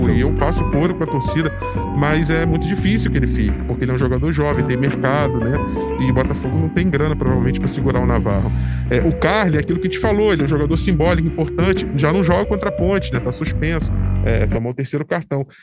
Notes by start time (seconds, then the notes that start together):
0.01 F#1 G3 A#3 C#4 E4 F#4, kick, ride
0.24 snare
0.36 G4, ride
0.57 B4, kick, snare
0.71 A#1 C#5, snare, hi-hat pedal, ride
1.06 A#4, ride
1.25 D5, muted upright bass stroke, kick, ride
1.40 F#1 C#5, ride
1.62 B4
1.74 G3 A#3 C#4 E4 F#4 A#4, kick, ride
1.83 G5
1.95 ride
2.08 G1, snare, hi-hat pedal, ride
2.31 F#4
2.43 C2, kick, ride
2.64 ride
2.77 B1 A3 B3 C#4 D4 F4, kick, ride
2.86 F#4
3.00 snare
3.12 ride
3.34 snare
3.47 C#2, snare, hi-hat pedal, ride
3.81 ride
4.01 muted upright bass stroke, kick, ride
4.16 D2, ride
4.50 A3 B3 C#4 D4 F#4 A4, kick, ride
4.71 B4, ride
4.84 B1 C#5, snare, hi-hat pedal, ride
5.20 D2 A4, kick, ride
5.40 C#5, ride
5.53 C#2 G3 B3 C#4 E4 G4 B4, kick, ride
5.76 A4, snare
5.88 B4, ride
6.08 kick, ride
6.23 E2, snare, hi-hat pedal, ride
6.35 A4
6.45 G4
6.58 ride
6.77 muted upright bass stroke, kick, ride
6.91 F#1 F#3 A#3 C#4 E4 G4, ride
7.25 F#3 A#3 C#4 E4 A#4, kick, ride
7.46 ride
7.61 A#1, snare, hi-hat pedal, ride
7.81 kick
7.96 C2, kick, ride
8.16 snare, ride
8.30 B1, kick, crash, ride
8.52 snare
8.65 ride
8.86 snare
8.99 D2 B4, snare, hi-hat pedal, ride
9.19 A4
9.34 ride
9.53 G4, muted upright bass stroke, kick, ride
9.68 C#2 F#4, ride
10.02 E4, kick, ride
10.23 ride
10.37 B1, snare, hi-hat pedal, ride
10.71 D4, kick, ride
10.92 ride
11.06 C#2, kick, ride
11.26 F4, snare
11.40 ride
11.60 F#4, kick, snare
11.75 D2 G#4, snare, hi-hat pedal, ride
11.95 A4
12.09 B4, ride
12.28 muted upright bass stroke, kick, ride
12.44 C#2 C#5, ride
12.64 D5
12.78 B1, kick, ride
12.98 B4, ride
13.12 G#1, snare, hi-hat pedal, ride
13.47 G1, kick, ride
13.67 ride
13.82 F#1, kick, ride
14.03 snare
14.16 ride
14.37 snare
14.50 A1 C#5, snare, hi-hat pedal, ride